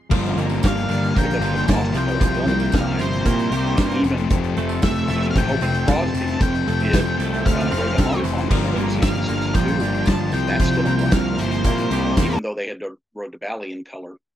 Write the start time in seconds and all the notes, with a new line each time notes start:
0.10 G1 G2 D3 F3 G3 A#3 D4 A#4 G5, kick, crash, tambourine
0.25 closed hi-hat
0.36 G1 G3 A#3 D4, closed hi-hat
0.50 tambourine
0.63 G1 D3 G3 A#3 D4, kick, snare, closed hi-hat, tambourine
0.67 F5
0.77 closed hi-hat
0.89 G1 G2 D3 G3 A#3 D4, closed hi-hat, tambourine
1.04 closed hi-hat
1.15 A#1 D3 G3 A#3 D4 G5, kick, closed hi-hat, tambourine
1.30 closed hi-hat
1.41 G1 G3 A#3 D4 F4, closed hi-hat, tambourine
1.56 snare, closed hi-hat
1.68 G1 G2 D3 G3 A#3 D4 A5, kick, snare, closed hi-hat, tambourine
1.81 tambourine
1.93 C2 C3 F3 G3 C4 E4 C5 A#5, closed hi-hat, tambourine
1.98 G5
2.08 closed hi-hat
2.20 C2 C3 F3 G3 C4 E4, kick, closed hi-hat, tambourine
2.34 closed hi-hat
2.45 C2 G3 A#3 C4 E4, closed hi-hat
2.60 tambourine
2.72 C2 C3 G3 A#3 C4 E4 F5, kick, snare, closed hi-hat, tambourine
2.98 G1 C3 G3 C4 E4 C5, closed hi-hat, tambourine
3.13 closed hi-hat
3.25 A#2 C3 G3 A#3 C4 E4, kick, closed hi-hat, tambourine
3.39 closed hi-hat
3.51 C2 G3 C4 E4 G4, closed hi-hat, tambourine
3.65 snare
3.77 G2 C3 G3 A#3 C4 E4, kick, snare, closed hi-hat, tambourine
3.91 closed hi-hat
4.03 F1 F2 C3 F3 A3 C4 C5 A5, closed hi-hat, tambourine
4.18 snare, closed hi-hat
4.30 F1 F2 C3 F3 A3 C4, kick, closed hi-hat, tambourine
4.44 closed hi-hat
4.56 F1 F3 A3 C4, closed hi-hat
4.69 tambourine
4.82 F1 C3 F3 A3 C4 E5, kick, snare, closed hi-hat, tambourine
4.96 closed hi-hat
5.08 F1 F2 C3 F3 A3 C4, closed hi-hat, tambourine
5.23 closed hi-hat
5.31 F5
5.35 A1 C3 F3 A3 C4 G5, kick, closed hi-hat, tambourine
5.48 closed hi-hat
5.61 F1 F3 A3 C4, closed hi-hat, tambourine
5.74 closed hi-hat
5.87 F1 F2 C3 F3 A3 C4 A5, kick, snare, closed hi-hat, tambourine
6.01 tambourine
6.14 F1 F3 A3 C4, closed hi-hat, tambourine
6.28 snare, closed hi-hat
6.39 F1 F2 C3 F3 A3 C4 G5, kick, closed hi-hat
6.54 closed hi-hat, tambourine
6.66 F1 F3 A3 C4, closed hi-hat
6.80 tambourine
6.93 F1 C3 F3 A3 C4, kick, snare, closed hi-hat, tambourine
7.07 tambourine
7.18 C2 F2 C3 F3 A3 C4, closed hi-hat, tambourine
7.32 closed hi-hat, tambourine
7.44 D2 C3 F3 A3 C4 F5, kick, closed hi-hat, tambourine
7.58 closed hi-hat, tambourine
7.71 F1 F3 A3 C4, closed hi-hat, tambourine
7.85 snare, tambourine
7.97 C2 F2 C3 F3 A3 C4 A4, kick, snare, closed hi-hat, tambourine
8.12 closed hi-hat
8.22 F1 E3 F3 A3 C4 C5, closed hi-hat, tambourine
8.38 snare, closed hi-hat
8.49 G1 G2 D3 F3 G3 A#3 D4 G4 A#4 F5 A#5, kick, crash, tambourine
8.63 closed hi-hat
8.75 G1 G3 A#3 D4, closed hi-hat
8.90 tambourine
9.02 G1 D3 F3 G3 A#3 D4 F5, kick, snare, closed hi-hat, tambourine
9.15 closed hi-hat
9.28 G1 G2 D3 G3 A#3 D4, closed hi-hat, tambourine
9.41 closed hi-hat
9.54 A#1 D3 F3 G3 A#3 D4 G5, kick, closed hi-hat, tambourine
9.68 closed hi-hat
9.80 G1 G3 A#3 D4, closed hi-hat, tambourine
9.94 closed hi-hat
10.06 G1 G2 D3 F3 G3 A#3 A5, kick, snare, closed hi-hat, tambourine
10.10 D4
10.32 C2 C3 F3 G3 C4 E4 C5 G5, closed hi-hat, tambourine
10.47 snare, closed hi-hat
10.59 C2 C3 F3 G3 C4 E4, kick, closed hi-hat, tambourine
10.73 closed hi-hat
10.85 C2 G3 A#3 C4 E4, closed hi-hat
10.99 tambourine
11.11 C2 C3 G3 A#3 C4 E4 F5, kick, snare, closed hi-hat, tambourine
11.38 G1 C3 G3 C4 E4 C5, closed hi-hat, tambourine
11.51 closed hi-hat
11.64 A#2 C3 G3 A#3 C4 E4, kick, closed hi-hat, tambourine
11.78 closed hi-hat
11.90 C2 G3 C4 E4 G4, closed hi-hat, tambourine
12.04 snare
12.17 E2 C3 G3 A#3 C4 E4, kick, snare, closed hi-hat, tambourine
12.31 closed hi-hat